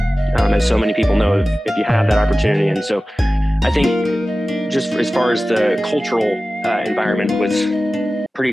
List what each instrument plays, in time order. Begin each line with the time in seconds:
Already playing: pan flute F5, nylon-string guitar F#5
0.06 808-style bass F#1
0.16 pan flute D#5
0.37 808-style bass G#1, pan flute B4, nylon-string guitar F5
0.60 808-style bass B1, nylon-string guitar D#5
0.81 pan flute D#5
1.03 808-style bass G#1, nylon-string guitar D5
1.25 808-style bass G#2
1.41 808-style bass G#1
1.46 nylon-string guitar D#5
1.68 nylon-string guitar F5
1.89 808-style bass G#2, pan flute D5
2.11 808-style bass G#1, pan flute D#5, nylon-string guitar F#5
2.32 nylon-string guitar G#5
2.43 808-style bass D#3
2.54 pan flute B4
2.76 nylon-string guitar F#5
3.19 808-style bass G#1, nylon-string guitar G#5
3.62 808-style bass D#2, nylon-string guitar A#5
3.73 808-style bass G#1
3.79 tine electric piano F#3 A#3
3.83 tine electric piano D#4, nylon-string guitar F4, pan flute A#4
3.88 tine electric piano A#4
4.05 nylon-string guitar D#4
4.27 pan flute D#5
4.48 nylon-string guitar D4
4.91 nylon-string guitar D#4
5.13 nylon-string guitar F4
5.35 pan flute D5
5.56 nylon-string guitar F#4, pan flute D#5
5.78 nylon-string guitar G#4
6.00 pan flute F5
6.21 nylon-string guitar F#4
6.64 nylon-string guitar F4
6.86 nylon-string guitar F#4
7.05 tine electric piano F#3 A#3 D#4, pan flute D#5
7.09 tine electric piano A#4
7.24 tine electric piano G#3 B3, pan flute B4
7.29 tine electric piano D#4, nylon-string guitar F4
7.33 tine electric piano B4
7.50 nylon-string guitar D#4
7.72 pan flute D#5
7.93 nylon-string guitar D4